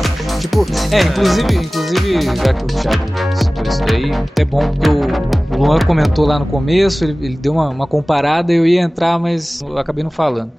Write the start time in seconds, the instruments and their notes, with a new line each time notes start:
Already playing: wobble bass G#1, downlifter
0.05 kick, snare, clap, tambourine
0.20 wobble bass G#1, cross-stick
0.29 open hi-hat, tambourine
0.44 closed hi-hat
0.53 kick, tambourine
0.68 wobble bass G#1, closed hi-hat
0.77 cross-stick, open hi-hat
0.92 closed hi-hat
1.00 wobble bass B1, kick, snare, clap, tambourine
1.16 closed hi-hat
1.24 horn section D#4 G#4 B4 D#5, snare, clap, open hi-hat, tambourine
1.40 wobble bass G#1, closed hi-hat
1.49 kick, tambourine
1.64 snare, closed hi-hat
1.73 horn section D#4 G#4 B4 D#5, open hi-hat, tambourine
1.88 closed hi-hat
1.97 kick, snare, clap, tambourine
2.12 wobble bass B1
2.21 open hi-hat, tambourine
2.36 snare, closed hi-hat
2.45 wobble bass F#1, kick
2.60 closed hi-hat
2.69 cross-stick, open hi-hat
2.83 wobble bass G#1, closed hi-hat
2.92 kick, clap
3.07 wobble bass F#2, closed hi-hat
3.17 horn section C#4 F#4 A#4 C#5, open hi-hat
3.32 closed hi-hat
3.41 wobble bass F#1, kick
3.56 closed hi-hat
3.65 wobble bass F#1, horn section C#4 F#4 A#4 C#5, open hi-hat
3.80 closed hi-hat
3.88 kick, clap
4.03 wobble bass F#1, cross-stick
4.13 open hi-hat
4.28 closed hi-hat
4.37 kick
4.51 wobble bass F#1, closed hi-hat
4.61 cross-stick, open hi-hat
4.76 closed hi-hat
4.85 wobble bass A#1, kick, clap
5.00 closed hi-hat
5.09 horn section C#4 F#4 A#4 C#5, clap, open hi-hat
5.23 wobble bass E1, closed hi-hat
5.33 kick
5.47 wobble bass F#1, closed hi-hat
5.57 horn section C#4 F#4 A#4 C#5, open hi-hat
5.72 closed hi-hat
5.80 kick, clap
5.95 wobble bass E1
6.05 wobble bass G#1, horn section D#4 G#4 B4 D#5, kick, impact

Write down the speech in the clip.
Tipo, é, inclusive, inclusive, já que o Thiago citou isso daí, até bom, porque o, o Luan comentou lá no começo, ele, ele deu uma, uma comparada, eu ia entrar, mas eu acabei não falando.